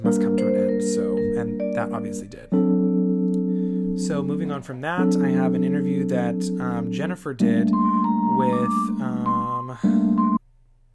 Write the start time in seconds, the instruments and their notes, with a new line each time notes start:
0.04 tine electric piano G3 A#3 D4 A#4
0.38 vibraphone C5
0.69 vibraphone A#4
1.17 vibraphone A#4
1.60 vibraphone D5
2.52 tine electric piano F#3 C4 D4 A4
4.98 tine electric piano F#3 C4 D4 A4
7.40 tine electric piano G3 A3 A#3 D4
7.73 vibraphone C6
8.04 vibraphone A#5
8.53 vibraphone D6
9.26 vibraphone C6
9.84 tine electric piano G3 A3 A#3 D4
10.18 vibraphone C6